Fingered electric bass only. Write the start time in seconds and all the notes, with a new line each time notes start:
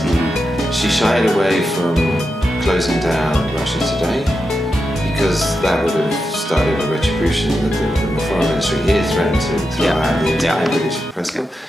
Already playing: D#2
0.13 E2
0.35 B1
1.04 E2
1.96 F#2
2.42 B1
2.66 B1
3.34 B1
4.27 B1
4.73 C#2
4.95 G#1
5.64 C#2
6.57 C#2
7.03 A1
7.26 A1
7.96 A1
8.65 B1
8.88 C#2
9.10 D#2
9.34 E1
9.57 B1
10.26 E1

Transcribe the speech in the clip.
Mm-hmm. She shied away from closing down Russia today because that would have started a retribution that the, the foreign ministry here threatened to throw yeah. out the entire yeah. British press yeah.